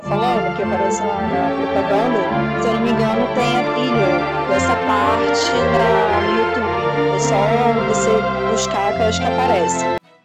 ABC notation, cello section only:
X:1
M:2/4
L:1/16
Q:1/4=109
K:Dm
V:1 name="Cello section"
G,2 F,2 A,2 G,2 | A, ^C3 C2 E2 | A,2 G,2 A,2 G,2 | A, D3 D2 F2 |
[K:F] C4 D3 F | G4 F3 A | F2 D2 C2 B,2 | G,4 z4 |
F,,4 F,,4 |]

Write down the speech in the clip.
falando, que aparece na, na propaganda, se eu não me engano, tem a trilha dessa parte na, no YouTube. É só você buscar que eu acho que aparece.